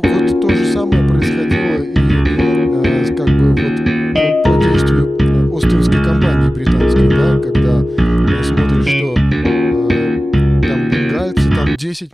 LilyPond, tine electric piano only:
\new Staff \with { instrumentName = "Tine electric piano" } { \time 4/4 \key ees \minor \tempo 4 = 102 << { r1 | r2. ees''8 bes''8 | r1 | r1 |
r1 | } \\ { <des' f' ges' bes'>1 | <des' f' ges' bes'>2.~ <des' f' ges' bes'>8 <ees' f' aes' bes'>8~ | <ees' f' aes' bes'>2.~ <ees' f' aes' bes'>8 <ees' f' aes' bes'>8~ | <ees' f' aes' bes'>2.~ <ees' f' aes' bes'>8 r8 |
<des' f' ges' bes'>1 | } >> }